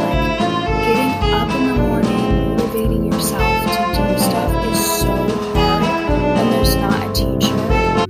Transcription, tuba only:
Already playing: A1
0.13 D2
0.40 A1
0.68 G#1
0.95 F1
1.22 E2
1.76 B1
2.31 A1
2.84 E2
3.39 F1
3.93 B1
4.47 E1
5.01 B1
5.55 E2
6.08 B1
6.62 A1
7.16 C2
7.70 F1

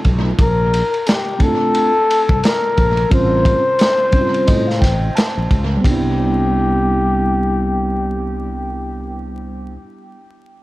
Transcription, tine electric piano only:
1.38 A3 C4 D4 E4
1.48 F4
3.10 G3 C4 C#4 F4
4.11 G3 C4 C#4 D#4 C5
4.21 F4
4.47 D#5
4.67 F5
4.81 G5
5.15 A5
5.77 G3
5.81 B3
5.86 D4
5.91 E4

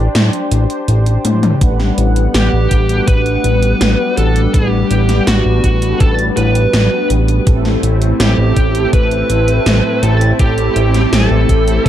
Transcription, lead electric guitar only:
2.35 G4
3.08 B4
4.18 A4
4.54 G4
5.28 F#4
6.00 A4
6.37 B4
8.20 G4
8.94 B4
10.03 A4
10.40 G4
11.13 A4

